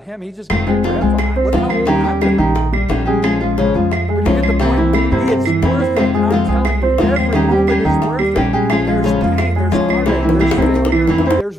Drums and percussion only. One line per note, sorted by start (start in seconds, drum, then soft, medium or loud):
0.50 high bongo medium
0.50 claves medium
0.68 high bongo soft
0.84 high bongo medium
1.19 high bongo medium
1.19 claves medium
1.36 high bongo soft
1.53 high bongo medium
1.53 low bongo medium
1.70 high bongo soft
1.70 claves medium
1.87 high bongo medium
2.05 high bongo soft
2.21 high bongo medium
2.21 claves medium
2.56 high bongo medium
2.73 high bongo soft
2.73 claves medium
2.90 high bongo medium
2.90 low bongo medium
3.24 high bongo medium
3.24 claves medium
3.41 high bongo soft
3.58 high bongo medium
3.92 high bongo medium
3.92 claves medium
4.08 high bongo soft
4.26 high bongo medium
4.26 low bongo medium
4.43 high bongo soft
4.43 claves medium
4.60 high bongo medium
4.76 high bongo soft
4.93 high bongo medium
4.93 claves medium
5.28 high bongo medium
5.45 high bongo soft
5.45 claves medium
5.63 high bongo medium
5.63 low bongo medium
5.96 high bongo medium
5.96 claves medium
6.14 high bongo soft
6.30 high bongo medium
6.65 high bongo medium
6.65 claves medium
6.82 high bongo soft
6.98 high bongo medium
6.98 low bongo medium
7.16 high bongo soft
7.16 claves medium
7.33 high bongo medium
7.50 high bongo soft
7.67 high bongo soft
7.67 claves medium
8.02 high bongo medium
8.19 high bongo soft
8.19 claves medium
8.36 high bongo medium
8.36 low bongo medium
8.70 high bongo medium
8.70 claves medium
8.87 high bongo soft
9.04 high bongo medium
9.38 high bongo medium
9.38 claves medium
9.55 high bongo soft
9.72 high bongo medium
9.72 low bongo medium
9.89 high bongo soft
9.89 claves medium
10.06 high bongo medium
10.29 low bongo medium
10.40 high bongo medium
10.40 claves medium
10.51 high bongo loud
10.62 low bongo medium
10.74 low bongo medium
10.85 low bongo medium
10.92 claves medium
11.07 low bongo medium
11.18 low bongo medium
11.30 low bongo medium